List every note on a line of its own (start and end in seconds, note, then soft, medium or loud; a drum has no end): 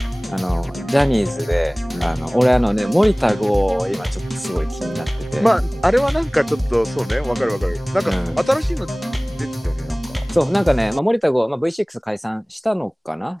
0.00 10.99 C3 medium
0.00 0.14 A#3 loud
0.00 10.99 C4 medium
0.00 2.51 F4 medium
0.12 0.25 C4 loud
0.12 closed hi-hat medium
0.12 mid tom loud
0.12 tambourine soft
0.24 0.35 C3 loud
0.24 snare medium
0.24 open hi-hat loud
0.38 0.42 A#2 loud
0.38 snare medium
0.38 closed hi-hat medium
0.38 tambourine medium
0.49 0.61 C3 medium
0.49 kick loud
0.49 tambourine medium
0.63 0.69 C3 loud
0.63 closed hi-hat soft
0.63 tambourine soft
0.75 0.82 C3 medium
0.75 0.88 G3 medium
0.75 0.88 C4 medium
0.75 0.88 D#5 medium
0.75 open hi-hat loud
0.89 1.01 A#3 loud
0.89 snare medium
0.89 closed hi-hat medium
0.89 tambourine medium
1.00 1.15 C4 loud
1.00 kick loud
1.00 clap loud
1.00 tambourine medium
1.13 1.23 C3 loud
1.13 closed hi-hat soft
1.13 tambourine soft
1.25 1.30 A#2 loud
1.25 1.38 G3 medium
1.25 1.38 C4 medium
1.25 1.38 C5 loud
1.25 mid tom loud
1.25 open hi-hat loud
1.39 1.49 C3 medium
1.39 closed hi-hat medium
1.39 mid tom loud
1.39 tambourine medium
1.51 1.59 C3 loud
1.51 kick loud
1.51 tambourine medium
1.65 1.71 C3 medium
1.65 closed hi-hat soft
1.65 tambourine soft
1.76 1.92 A#3 loud
1.76 kick medium
1.76 open hi-hat loud
1.90 2.03 C4 loud
1.90 snare medium
1.90 closed hi-hat medium
1.90 tambourine medium
2.01 2.13 C3 loud
2.01 kick loud
2.01 clap loud
2.01 tambourine medium
2.15 2.20 A#2 loud
2.15 closed hi-hat medium
2.15 mid tom loud
2.15 tambourine soft
2.27 2.39 C3 medium
2.27 open hi-hat loud
2.41 2.47 C3 loud
2.41 snare medium
2.41 closed hi-hat medium
2.41 mid tom loud
2.41 tambourine medium
2.53 2.60 C3 loud
2.53 6.58 G4 medium
2.53 kick loud
2.53 ride medium
2.53 tambourine medium
2.66 2.73 C3 medium
2.66 closed hi-hat medium
2.66 tambourine soft
2.78 2.91 G3 medium
2.78 2.94 A#3 medium
2.78 2.91 C4 medium
2.78 2.91 C5 medium
2.78 open hi-hat loud
2.78 ride medium
2.92 3.05 C4 loud
2.92 closed hi-hat medium
2.92 tambourine medium
3.03 3.15 C3 loud
3.03 kick loud
3.03 clap loud
3.03 ride medium
3.03 tambourine medium
3.17 3.21 A#2 loud
3.17 closed hi-hat soft
3.17 tambourine soft
3.29 3.40 C3 medium
3.29 3.37 G3 medium
3.29 3.37 C4 medium
3.29 3.37 C5 loud
3.29 snare medium
3.29 mid tom medium
3.29 open hi-hat loud
3.29 ride medium
3.43 3.49 C3 loud
3.43 closed hi-hat medium
3.43 mid tom medium
3.43 tambourine medium
3.54 3.62 C3 medium
3.54 kick loud
3.54 ride medium
3.54 tambourine medium
3.68 3.81 A#3 loud
3.68 closed hi-hat soft
3.68 tambourine soft
3.80 3.95 C4 loud
3.80 mid tom medium
3.80 open hi-hat loud
3.80 ride medium
3.94 4.03 C3 medium
3.94 snare medium
3.94 closed hi-hat medium
3.94 tambourine medium
4.05 4.10 A#2 loud
4.05 kick loud
4.05 clap loud
4.05 ride medium
4.05 tambourine medium
4.19 4.29 C3 medium
4.19 closed hi-hat medium
4.19 mid tom loud
4.19 tambourine soft
4.31 4.38 C3 loud
4.31 snare medium
4.31 open hi-hat loud
4.31 ride medium
4.44 4.51 C3 medium
4.44 4.52 G4 medium
4.44 snare medium
4.44 closed hi-hat medium
4.44 tambourine medium
4.56 4.72 A#3 loud
4.56 4.65 G4 medium
4.56 kick loud
4.56 ride medium
4.56 tambourine medium
4.70 4.83 C4 loud
4.70 closed hi-hat medium
4.70 tambourine soft
4.81 4.93 C3 loud
4.81 4.94 G3 medium
4.81 4.94 C4 medium
4.81 5.53 C5 medium
4.81 4.94 D#5 loud
4.81 open hi-hat loud
4.81 ride medium
4.95 4.99 A#2 loud
4.95 snare medium
4.95 closed hi-hat medium
4.95 tambourine medium
5.07 5.18 C3 medium
5.07 kick loud
5.07 clap loud
5.07 ride medium
5.07 tambourine medium
5.20 5.27 C3 loud
5.20 closed hi-hat soft
5.20 tambourine soft
5.32 5.40 C3 medium
5.32 5.45 G3 medium
5.32 5.45 C4 medium
5.32 5.45 C5 loud
5.32 mid tom medium
5.32 open hi-hat loud
5.32 ride medium
5.46 5.59 A#3 loud
5.46 closed hi-hat medium
5.46 mid tom medium
5.46 tambourine medium
5.58 5.73 C4 loud
5.58 kick loud
5.58 ride medium
5.58 tambourine medium
5.71 5.81 C3 loud
5.71 closed hi-hat soft
5.71 tambourine soft
5.83 5.88 A#2 medium
5.83 kick medium
5.83 open hi-hat loud
5.83 ride medium
5.97 6.07 C3 medium
5.97 snare medium
5.97 closed hi-hat medium
5.97 tambourine medium
6.08 6.16 C3 loud
6.08 kick loud
6.08 clap loud
6.08 ride medium
6.08 tambourine medium
6.23 6.29 C3 medium
6.23 closed hi-hat medium
6.23 mid tom loud
6.23 tambourine soft
6.34 6.49 A#3 loud
6.34 open hi-hat loud
6.34 ride medium
6.48 6.61 C4 loud
6.48 snare medium
6.48 closed hi-hat medium
6.48 mid tom loud
6.48 tambourine medium
6.59 6.71 C3 loud
6.59 10.65 C5 medium
6.59 kick loud
6.59 ride medium
6.59 tambourine medium
6.73 6.77 A#2 loud
6.73 closed hi-hat medium
6.73 tambourine soft
6.85 6.96 C3 medium
6.85 6.98 G3 medium
6.85 6.98 C4 medium
6.85 6.98 C5 medium
6.85 open hi-hat loud
6.85 ride medium
6.99 7.05 C3 loud
6.99 closed hi-hat medium
6.99 tambourine medium
7.10 7.18 C3 medium
7.10 kick loud
7.10 clap loud
7.10 ride medium
7.24 7.37 A#3 loud
7.24 closed hi-hat soft
7.24 tambourine soft
7.36 7.44 G3 medium
7.36 7.44 C4 medium
7.36 7.51 C4 loud
7.36 7.44 C5 loud
7.36 snare medium
7.36 mid tom medium
7.36 open hi-hat loud
7.36 ride medium
7.50 7.59 C3 loud
7.50 closed hi-hat medium
7.50 mid tom medium
7.50 tambourine medium
7.61 7.66 A#2 loud
7.61 kick loud
7.61 ride medium
7.61 tambourine medium
7.75 7.85 C3 medium
7.75 closed hi-hat soft
7.75 tambourine soft
7.86 7.94 C3 loud
7.86 mid tom medium
7.86 open hi-hat loud
7.86 ride medium
8.00 8.07 C3 medium
8.00 snare medium
8.00 closed hi-hat medium
8.00 tambourine medium
8.12 8.27 A#3 loud
8.12 kick loud
8.12 clap loud
8.12 ride medium
8.12 tambourine medium
8.26 8.39 C4 loud
8.26 closed hi-hat medium
8.26 mid tom medium
8.26 tambourine soft
8.37 8.49 C3 loud
8.37 snare medium
8.37 open hi-hat loud
8.37 ride medium
8.51 8.55 A#2 loud
8.51 snare medium
8.51 closed hi-hat medium
8.51 tambourine medium
8.63 8.74 C3 medium
8.63 kick loud
8.63 ride medium
8.63 tambourine medium
8.77 8.83 C3 loud
8.77 closed hi-hat medium
8.77 tambourine soft
8.88 8.96 C3 medium
8.88 9.01 G3 medium
8.88 9.01 C4 medium
8.88 9.01 D#5 loud
8.88 open hi-hat loud
8.88 ride medium
9.02 9.15 A#3 loud
9.02 snare medium
9.02 closed hi-hat medium
9.02 tambourine medium
9.14 9.29 C4 loud
9.14 kick loud
9.14 clap loud
9.14 ride medium
9.14 tambourine medium
9.28 9.37 C3 loud
9.28 closed hi-hat soft
9.28 tambourine soft
9.39 9.44 A#2 loud
9.39 9.52 G3 medium
9.39 9.52 C4 medium
9.39 9.52 C5 loud
9.39 mid tom medium
9.39 open hi-hat loud
9.39 ride medium
9.53 9.62 C3 medium
9.53 closed hi-hat medium
9.53 mid tom medium
9.53 tambourine medium
9.64 9.72 C3 loud
9.64 kick loud
9.64 ride medium
9.64 tambourine medium
9.78 9.85 C3 medium
9.78 closed hi-hat soft
9.78 tambourine soft
9.90 10.05 A#3 loud
9.90 kick medium
9.90 open hi-hat loud
9.90 ride medium
10.03 10.17 C4 loud
10.03 snare medium
10.03 closed hi-hat medium
10.03 tambourine medium
10.15 10.27 C3 loud
10.15 kick loud
10.15 clap loud
10.15 ride medium
10.15 tambourine medium
10.29 10.33 A#2 loud
10.29 snare medium
10.29 closed hi-hat medium
10.29 mid tom medium
10.29 tambourine soft
10.41 10.52 C3 medium
10.41 open hi-hat loud
10.41 ride medium
10.55 10.61 C3 loud
10.55 snare loud
10.55 closed hi-hat medium
10.55 mid tom medium
10.55 tambourine medium
10.66 10.74 C3 loud
10.66 10.99 G4 medium
10.66 kick loud
10.66 crash medium
10.66 ride medium
10.66 tambourine medium
10.80 10.86 C3 medium
10.80 closed hi-hat medium
10.80 tambourine soft
10.92 10.99 G3 medium
10.92 10.99 C4 medium
10.92 10.99 C5 medium
10.92 open hi-hat loud
10.92 ride medium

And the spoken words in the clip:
あのジャニーズで、うん。あの俺あのね森田剛今ちょっとすごい気になってて、まああれはなんかちょっとそうねわかるわかる。なんうん。か新しいの出てたよねなんか。そうなんかね、まあ、森田剛、まあ、V6 解散したのかな？